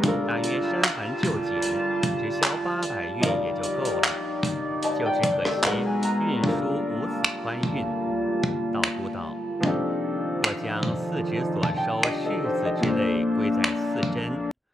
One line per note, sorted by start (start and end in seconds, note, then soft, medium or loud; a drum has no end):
0.01 1.20 G1 loud
0.01 3.18 G3 medium
0.01 3.20 G3 medium
0.01 3.19 D4 medium
0.01 3.20 F4 medium
0.01 3.20 A5 medium
0.01 kick loud
0.01 closed hi-hat medium
0.06 3.21 A4 medium
0.06 3.22 A#4 medium
0.44 closed hi-hat medium
0.84 clap loud
0.84 closed hi-hat medium
1.23 2.00 G1 loud
1.23 kick medium
1.23 closed hi-hat medium
1.62 closed hi-hat medium
2.03 2.80 G1 loud
2.03 kick medium
2.03 closed hi-hat medium
2.43 clap loud
2.43 closed hi-hat medium
2.83 closed hi-hat medium
3.20 4.06 G1 loud
3.20 3.29 F3 medium
3.20 5.59 D#4 medium
3.20 5.61 D#4 medium
3.20 5.60 F4 medium
3.20 5.61 G4 medium
3.20 5.61 D5 medium
3.20 kick loud
3.20 closed hi-hat medium
3.26 5.61 G3 medium
3.26 4.42 A#4 medium
3.26 4.43 D5 medium
3.63 closed hi-hat medium
3.85 closed hi-hat medium
4.04 4.42 A#1 loud
4.04 clap loud
4.04 closed hi-hat medium
4.43 5.20 G1 loud
4.43 kick medium
4.43 closed hi-hat medium
4.83 5.05 D#5 medium
4.83 5.04 A5 medium
4.83 closed hi-hat medium
5.06 5.23 D5 medium
5.06 5.44 G5 medium
5.23 5.62 G1 loud
5.23 5.44 D5 medium
5.23 kick medium
5.23 closed hi-hat medium
5.45 5.84 A4 medium
5.45 5.84 D5 medium
5.45 cross-stick loud
5.63 6.02 B1 loud
5.63 6.43 G#3 medium
5.63 6.43 B3 medium
5.63 6.44 D#4 medium
5.63 6.43 F#4 medium
5.63 6.44 F#4 medium
5.63 6.44 A#4 medium
5.63 6.45 B4 medium
5.63 5.84 F#5 medium
5.63 6.43 A#5 medium
5.63 clap loud
5.63 closed hi-hat medium
5.86 6.03 G#5 medium
6.03 6.41 A#5 medium
6.03 closed hi-hat medium
6.41 7.60 G1 loud
6.41 9.58 G3 medium
6.41 9.60 G3 medium
6.41 9.60 A#3 medium
6.41 9.59 D4 medium
6.41 9.60 F4 medium
6.41 9.60 A5 medium
6.41 kick loud
6.46 9.61 A4 medium
6.46 9.62 A#4 medium
7.24 finger snap loud
7.63 8.05 G1 loud
7.63 kick medium
8.04 8.27 D2 loud
8.25 8.43 G1 loud
8.44 9.60 G1 loud
8.44 kick medium
8.84 finger snap loud
9.60 10.80 F1 loud
9.60 12.80 D#3 medium
9.60 12.78 F3 medium
9.60 12.80 F3 medium
9.60 12.79 C4 medium
9.60 11.99 D4 medium
9.60 14.51 A4 medium
9.60 kick loud
9.65 12.00 D#4 medium
9.65 12.01 G4 medium
9.65 12.02 A4 medium
10.44 finger snap loud
10.83 11.60 F1 loud
10.83 kick medium
11.63 12.02 F1 loud
11.63 11.76 A5 medium
11.63 kick medium
11.77 12.02 G5 medium
12.03 12.80 F1 loud
12.03 12.25 D4 medium
12.03 12.24 G4 medium
12.03 12.64 D#5 medium
12.03 finger snap loud
12.26 12.43 D#4 medium
12.26 12.43 A4 medium
12.44 12.65 G4 medium
12.44 12.64 C5 medium
12.65 12.84 A4 medium
12.65 13.03 D#5 medium
12.80 14.00 A#1 loud
12.80 14.51 A#2 medium
12.80 14.51 A#3 medium
12.80 14.51 D4 medium
12.80 kick medium
12.86 14.51 A4 medium
12.86 14.51 C5 medium
13.64 finger snap loud
14.03 14.51 A#1 loud
14.03 kick medium